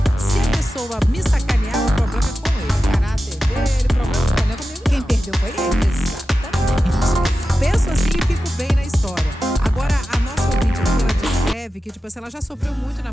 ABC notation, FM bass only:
X:1
M:4/4
L:1/8
Q:"Swing 16ths" 1/4=125
K:Fdor
V:1 name="FM bass" clef=bass
z2 B,,, z4 z | z3 G,,, G,,, z G,,,2 | z2 A,,, z4 z | z3 F,,, z3 F,,, |
z2 A,,, z4 z | z3 F,,, z4 |]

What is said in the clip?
Se a pessoa me sacanear, o problema é com ele. O caráter dele, o problema é com ele, não é comigo, não. Quem perdeu foi ele. Exatamente. Penso assim e fico bem na história. Agora, a nossa ouvinte aqui, ela descreve que, tipo assim, ela já sofreu muito na